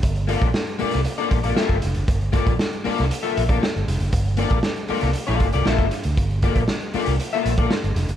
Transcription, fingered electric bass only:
X:1
M:4/4
L:1/16
Q:1/4=117
K:Gdor
V:1 name="Fingered electric bass" clef=bass
G,,,3 B,,, z3 C,, z2 B,,,2 z G,,, F,,, ^F,,, | G,,,3 B,,, z3 C,, z2 B,,,2 z G,,, F,,, ^F,,, | G,,,3 B,,, z3 C,, z B,,, G,,, C,, B,,, G,,, z D,, | G,,,3 B,,, z3 C,, z2 B,,,2 z G,,, F,,, ^F,,, |]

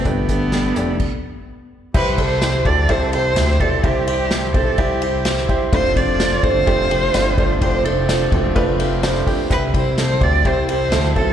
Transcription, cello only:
X:1
M:4/4
L:1/8
Q:1/4=127
K:C
V:1 name="Cello"
B,6 z2 | B c2 d c c2 A | G G2 A G3 z | c d2 c4- c |
c A3 z4 | B c c d c c2 A |]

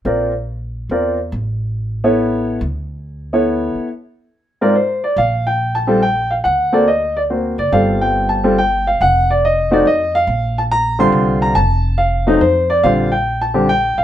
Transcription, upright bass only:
X:1
M:3/4
L:1/8
Q:"Swing" 1/4=141
K:Bb
V:1 name="Upright bass" clef=bass
B,,,4 =E,,2 | A,,,6 | D,,4- D,, z | z6 |
B,,,6 | D,,4- D,, ^F,,, | G,,,6 | F,,,4 F,,2 |
B,,,4 C,,2 | F,,,4 F,,2 | B,,,4- B,,, A,,, |]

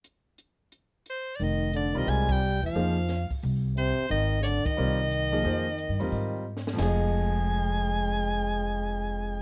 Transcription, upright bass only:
X:1
M:4/4
L:1/8
Q:"Swing" 1/4=178
K:Fdor
V:1 name="Upright bass" clef=bass
z8 | F,,,3 C,, C,,3 E,, | F,,3 z C,,3 z | A,,,3 z C,,4 |
F,,2- (3F,, G,, =E,, A,,4 | F,,,8- | F,,,8 |]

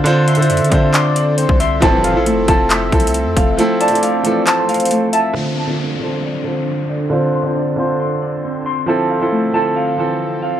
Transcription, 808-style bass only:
X:1
M:4/4
L:1/16
Q:1/4=136
K:Dm
V:1 name="808-style bass" clef=bass
D,4 F,, D, D,6- D, C,,3 | F,,,3 A,,,3/2 F,,,3/2 F,,,4 C,,3 F,, F,,,2 | z16 | z16 |
z16 | z16 |]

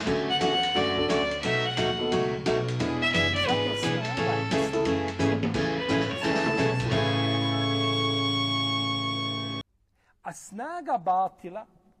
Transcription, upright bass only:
X:1
M:4/4
L:1/8
Q:"Swing" 1/4=175
K:A
V:1 name="Upright bass" clef=bass
D,,2 E,,2 F,,2 D,,2 | B,,,2 ^D,,2 C,,2 B,,,2 | E,,,2 F,,,2 G,,,2 B,,,2 | A,,,2 C,,2 F,,2 G,,2 |
E,,2 A,,, z C,,2 B,,,2 | A,,,8- | A,,,8 |]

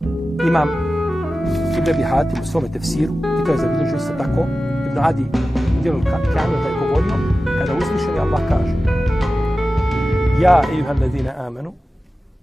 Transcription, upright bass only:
X:1
M:4/4
L:1/16
Q:"Swing 16ths" 1/4=85
K:F#m
V:1 name="Upright bass" clef=bass
C,,4 E,,3 z F,,,4 G,,,4 | E,,,4 A,,,3 z B,,,3 z A,,,2 B,,,2 | C,,4 B,,,3 z F,,,3 z D,,2 F,,,2 | E,,,4 A,,,4 B,,,4 C,,2 B,,,2 |]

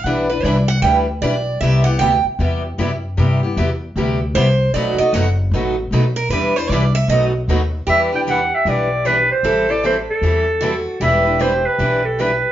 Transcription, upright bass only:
X:1
M:4/4
L:1/8
Q:"Swing" 1/4=153
K:Em
V:1 name="Upright bass" clef=bass
B,,,2 C,,2 D,,2 B,,,2 | C,,2 D,, z E,,2 F,,2 | G,,2 E,,2 D,,2 C,,2 | B,,, z F,,,2 A,,,2 B,,,2 |
E,,2 C,,2 B,,,2 ^D,,2 | E,,4 B,,,4 | A,,,4 E,,4 | E,,,4 B,,,4 |]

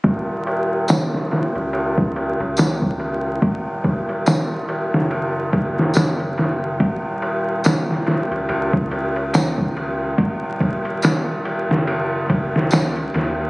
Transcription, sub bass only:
X:1
M:4/4
L:1/16
Q:"Swing 16ths" 1/4=71
K:Gb
V:1 name="Sub bass" clef=bass
E,,,6- E,,, D,,4 D,,4- D,, | E,,,6- E,,, G,,,3 G,,,6 | E,,,6- E,,, D,, D,,2 D,,6 | E,,,6- E,,, G,,,3 G,,,2 D,,2 E,,2 |]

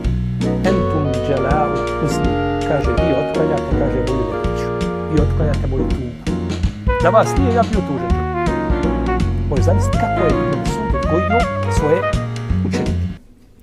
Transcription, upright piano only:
X:1
M:4/4
L:1/8
Q:"Swing" 1/4=164
K:Ebm
V:1 name="Upright piano"
z2 [^F,=A,=B,D^D] z4 z | [F,A,B,=DF] z2 [F,A,B,DF] z4 | z2 [E,G,B,DF] z [E,A,B,CG] z3 | z4 z [F,A,B,=DF] z [E,G,B,_DF] |
z2 [E,G,B,DF] z4 z | z6 [E,G,B,DF]2 | [E,G,B,DF]4- [E,G,B,DF] z3 | [E,G,B,DF]4- [E,G,B,DF] z3 |
z4 z [A,B,CEG] z2 |]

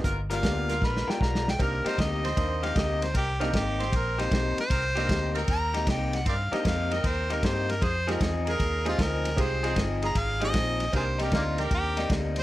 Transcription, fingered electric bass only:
X:1
M:4/4
L:1/8
Q:"Swing" 1/4=154
K:Cm
V:1 name="Fingered electric bass" clef=bass
G,,,2 D,,2 ^A,,, z =B,,,2 | C,, z D,,2 E,,2 D,,2 | C,,2 A,,,2 B,,,2 =B,,, z | C,,2 D,,2 E,,2 C,,2 |
G,, z F,,2 E,,2 G,,2 | F,,2 =E,,2 _E,,2 D,,2 | C,,2 G,,,2 A,,,2 B,,,2 | C,,2 D,,2 E,,2 D,,2 |]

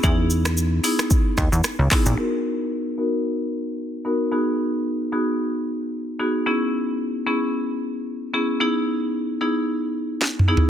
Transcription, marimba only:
X:1
M:4/4
L:1/8
Q:"Swing 16ths" 1/4=112
K:B
V:1 name="Marimba"
[B,DEG]2 z [B,DEG] z3 [B,DEG] | [B,DFA]2 z [B,DFA] z3 [B,DFA] | [B,DFG]2 z [B,DFG] z3 [B,DFG] | [B,CEG]2 z [B,CEG] z3 [B,CEG] |
[B,DEG]2 z [B,DEG] z3 [B,DEG] |]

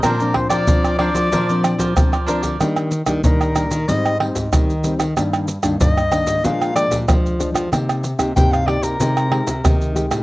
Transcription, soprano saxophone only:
X:1
M:4/4
L:1/16
Q:1/4=94
K:Eb
V:1 name="Soprano saxophone"
B2 c d3 d6 z4 | z4 B4 e2 c2 z4 | z4 e4 f2 d2 z4 | z4 g f d B6 z3 |]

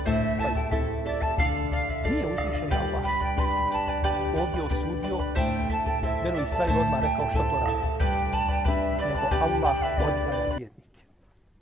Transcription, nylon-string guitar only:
X:1
M:2/4
L:1/8
Q:1/4=91
K:Gmix
V:1 name="Nylon-string guitar"
A,,2 [CEA]2 | D,2 [DFA]2 | G,,2 [DGB]2 | D,2 [DGB]2 |
A,,2 [EAc]2 | A,,2 [EAc]2 | G,,2 [DGB]2 | D,2 [DGB]2 |]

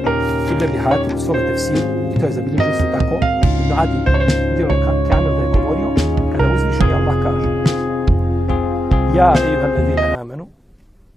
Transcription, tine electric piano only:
X:1
M:4/4
L:1/8
Q:1/4=71
K:Ebmix
V:1 name="Tine electric piano"
[DEG] [DEB] [DEG]2 [C_GA]2 [CGB]2 | [K:Dblyd] [DEF]2 [DEF]2 [DEF] [DEF] [DEA]2 | [CFA]2 [CFA]2 [CFA] [CFA] [CFA]2 |]
V:2 name="Tine electric piano" clef=bass
[E,,B,,]4 [A,,E,]4 | [K:Dblyd] A,,3 z4 z | C,3 z4 z |]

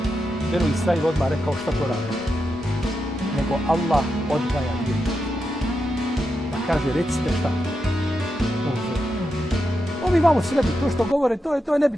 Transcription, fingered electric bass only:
X:1
M:4/4
L:1/8
Q:"Swing" 1/4=108
K:E
V:1 name="Fingered electric bass" clef=bass
B,,, D,, F,,2 F,,2 A,,2 | E,,, G,,, B,,,2 B,,,2 =D,,2 | E,,, G,,, z2 B,,,2 =D,,2 | B,,, D,, F,,2 F,,2 A,,2 |
B,,, D,, F,,2 F,,2 ^E,,,2 |]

